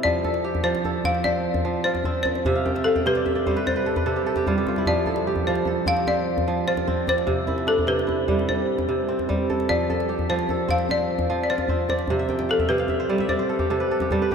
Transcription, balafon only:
0, 0, Header, 1, 2, 480
1, 0, Start_track
1, 0, Tempo, 401875
1, 45, Time_signature, 12, 3, 24, 8
1, 17136, End_track
2, 0, Start_track
2, 0, Title_t, "Balafon"
2, 0, Program_c, 0, 12
2, 40, Note_on_c, 0, 74, 91
2, 763, Note_on_c, 0, 72, 82
2, 786, Note_off_c, 0, 74, 0
2, 1256, Note_on_c, 0, 77, 87
2, 1260, Note_off_c, 0, 72, 0
2, 1476, Note_off_c, 0, 77, 0
2, 1484, Note_on_c, 0, 74, 83
2, 2199, Note_on_c, 0, 72, 93
2, 2229, Note_off_c, 0, 74, 0
2, 2648, Note_off_c, 0, 72, 0
2, 2663, Note_on_c, 0, 72, 93
2, 3349, Note_off_c, 0, 72, 0
2, 3396, Note_on_c, 0, 69, 90
2, 3651, Note_off_c, 0, 69, 0
2, 3665, Note_on_c, 0, 71, 89
2, 4330, Note_off_c, 0, 71, 0
2, 4383, Note_on_c, 0, 72, 78
2, 5528, Note_off_c, 0, 72, 0
2, 5822, Note_on_c, 0, 74, 89
2, 6488, Note_off_c, 0, 74, 0
2, 6534, Note_on_c, 0, 72, 86
2, 6978, Note_off_c, 0, 72, 0
2, 7020, Note_on_c, 0, 77, 94
2, 7259, Note_on_c, 0, 74, 88
2, 7262, Note_off_c, 0, 77, 0
2, 7926, Note_off_c, 0, 74, 0
2, 7974, Note_on_c, 0, 72, 88
2, 8454, Note_off_c, 0, 72, 0
2, 8469, Note_on_c, 0, 72, 93
2, 9172, Note_on_c, 0, 69, 85
2, 9200, Note_off_c, 0, 72, 0
2, 9413, Note_on_c, 0, 71, 80
2, 9417, Note_off_c, 0, 69, 0
2, 10082, Note_off_c, 0, 71, 0
2, 10138, Note_on_c, 0, 72, 77
2, 11284, Note_off_c, 0, 72, 0
2, 11577, Note_on_c, 0, 74, 85
2, 12244, Note_off_c, 0, 74, 0
2, 12299, Note_on_c, 0, 72, 82
2, 12787, Note_off_c, 0, 72, 0
2, 12787, Note_on_c, 0, 77, 85
2, 13023, Note_off_c, 0, 77, 0
2, 13032, Note_on_c, 0, 74, 82
2, 13644, Note_off_c, 0, 74, 0
2, 13658, Note_on_c, 0, 74, 65
2, 13734, Note_off_c, 0, 74, 0
2, 13735, Note_on_c, 0, 72, 81
2, 14196, Note_off_c, 0, 72, 0
2, 14210, Note_on_c, 0, 72, 79
2, 14880, Note_off_c, 0, 72, 0
2, 14939, Note_on_c, 0, 69, 83
2, 15154, Note_on_c, 0, 71, 80
2, 15179, Note_off_c, 0, 69, 0
2, 15831, Note_off_c, 0, 71, 0
2, 15875, Note_on_c, 0, 72, 76
2, 17031, Note_off_c, 0, 72, 0
2, 17136, End_track
0, 0, End_of_file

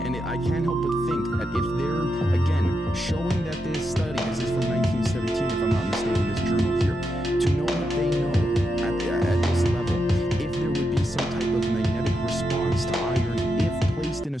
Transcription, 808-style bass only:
0, 0, Header, 1, 2, 480
1, 0, Start_track
1, 0, Key_signature, -1, "major"
1, 0, Tempo, 437956
1, 1702, Time_signature, 4, 2, 24, 8
1, 15604, End_track
2, 0, Start_track
2, 0, Title_t, "808-style bass"
2, 0, Program_c, 0, 38
2, 0, Note_on_c, 0, 34, 105
2, 473, Note_off_c, 0, 34, 0
2, 500, Note_on_c, 0, 34, 104
2, 1423, Note_off_c, 0, 34, 0
2, 1462, Note_on_c, 0, 34, 100
2, 1692, Note_off_c, 0, 34, 0
2, 1701, Note_on_c, 0, 34, 106
2, 2392, Note_off_c, 0, 34, 0
2, 2422, Note_on_c, 0, 41, 108
2, 2883, Note_off_c, 0, 41, 0
2, 2901, Note_on_c, 0, 34, 107
2, 3132, Note_off_c, 0, 34, 0
2, 3142, Note_on_c, 0, 34, 96
2, 3372, Note_off_c, 0, 34, 0
2, 3382, Note_on_c, 0, 34, 104
2, 3612, Note_off_c, 0, 34, 0
2, 3623, Note_on_c, 0, 29, 108
2, 4314, Note_off_c, 0, 29, 0
2, 4341, Note_on_c, 0, 29, 109
2, 5263, Note_off_c, 0, 29, 0
2, 5303, Note_on_c, 0, 29, 105
2, 5533, Note_off_c, 0, 29, 0
2, 5542, Note_on_c, 0, 29, 107
2, 6233, Note_off_c, 0, 29, 0
2, 6260, Note_on_c, 0, 29, 109
2, 6722, Note_off_c, 0, 29, 0
2, 6743, Note_on_c, 0, 29, 105
2, 6973, Note_off_c, 0, 29, 0
2, 6981, Note_on_c, 0, 29, 99
2, 7212, Note_off_c, 0, 29, 0
2, 7223, Note_on_c, 0, 29, 106
2, 7453, Note_off_c, 0, 29, 0
2, 7462, Note_on_c, 0, 34, 107
2, 8153, Note_off_c, 0, 34, 0
2, 8181, Note_on_c, 0, 34, 106
2, 9103, Note_off_c, 0, 34, 0
2, 9143, Note_on_c, 0, 34, 108
2, 9373, Note_off_c, 0, 34, 0
2, 9382, Note_on_c, 0, 34, 107
2, 10073, Note_off_c, 0, 34, 0
2, 10101, Note_on_c, 0, 41, 108
2, 10562, Note_off_c, 0, 41, 0
2, 10583, Note_on_c, 0, 34, 107
2, 10813, Note_off_c, 0, 34, 0
2, 10822, Note_on_c, 0, 34, 96
2, 11053, Note_off_c, 0, 34, 0
2, 11063, Note_on_c, 0, 34, 101
2, 11293, Note_off_c, 0, 34, 0
2, 11303, Note_on_c, 0, 29, 105
2, 11994, Note_off_c, 0, 29, 0
2, 12021, Note_on_c, 0, 29, 107
2, 12943, Note_off_c, 0, 29, 0
2, 12983, Note_on_c, 0, 29, 104
2, 13213, Note_off_c, 0, 29, 0
2, 13223, Note_on_c, 0, 29, 111
2, 13914, Note_off_c, 0, 29, 0
2, 13941, Note_on_c, 0, 29, 107
2, 14402, Note_off_c, 0, 29, 0
2, 14423, Note_on_c, 0, 29, 110
2, 14653, Note_off_c, 0, 29, 0
2, 14661, Note_on_c, 0, 29, 96
2, 14892, Note_off_c, 0, 29, 0
2, 14903, Note_on_c, 0, 29, 101
2, 15133, Note_off_c, 0, 29, 0
2, 15142, Note_on_c, 0, 34, 105
2, 15604, Note_off_c, 0, 34, 0
2, 15604, End_track
0, 0, End_of_file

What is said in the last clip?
And it, I can't help but think that if they're again showing that this study, this is from 1917, if I'm not mistaken, this journal here, to know what they know at, the, at this level if there would be some type of magnetic response to iron if placed in a